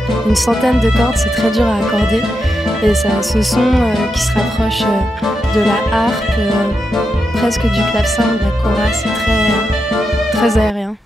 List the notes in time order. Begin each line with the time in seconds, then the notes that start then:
Already playing: B1
0.08 A3 D4 F4 C5, snare
0.29 E2 B4, kick
0.51 G#3 B3 E4, snare
0.72 B1 E5, kick
0.94 G#3 B3 D4, snare
1.13 D2 D5, kick
1.37 A3 D4 F4, snare
1.57 F1 C5, kick, snare
1.77 G#1 A3 D4 E4 C5, snare
1.88 D5
1.98 A1 E5, kick
2.22 A3 C4 E4, snare
2.30 C5
2.34 C5
2.41 E2 D5, kick
2.65 A3 C4 E4, snare
2.74 E5
2.85 D2 D5, kick
3.07 A3 D4 F4, snare
3.18 C5
3.29 B1 B4, kick
3.51 A3 D4 F4 C5, snare
3.66 C5
3.72 E2 B4, kick
3.94 G#3 B3 E4, snare
4.14 B1 E5, kick
4.36 G#3 B3 D4, snare
4.48 snare
4.58 A1 A4, kick
4.79 A3 C4 E4, snare
5.01 E2, kick
5.22 A3 C4 D4 C5, snare
5.35 D5
5.43 A1 E5, kick, crash
5.65 A3 C4 E4, snare
5.77 C5
5.86 E2 D5, kick
6.07 A3 C4 E4, snare
6.21 E5
6.29 D2 D5, kick
6.50 A3 D4 F4, snare
6.63 C5
6.71 A1 B4, kick
6.92 A3 D4 F4 C5, snare
7.02 snare
7.14 E2 B4, kick
7.34 G#3 B3 E4, snare
7.56 B1 E5, kick
7.77 G#3 B3 E4, snare
7.88 snare
7.99 D2, kick
8.03 D5
8.20 A3 D4 F4, snare
8.39 B1 D5, kick, snare
8.44 C5
8.63 A3 D4 F4, snare
8.67 C5
8.74 snare
8.78 D5
8.84 A1 E5, kick
8.92 F5
9.00 E5
9.05 A3 C4 E4, snare
9.27 A1, kick, snare
9.48 A3 C4 D4, snare
9.70 D2 D5, kick
9.91 A3 D4 F4, snare
10.12 D2, kick, snare
10.34 A3 D4 G#4, snare
10.55 E2 B4, kick
10.64 C5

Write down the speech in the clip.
une centaine de cordes, c'est très dur à accorder. Et ça, ce son euh, qui se rapproche de la harpe, presque du clavecin ou de la kora, c'est très, très aérien.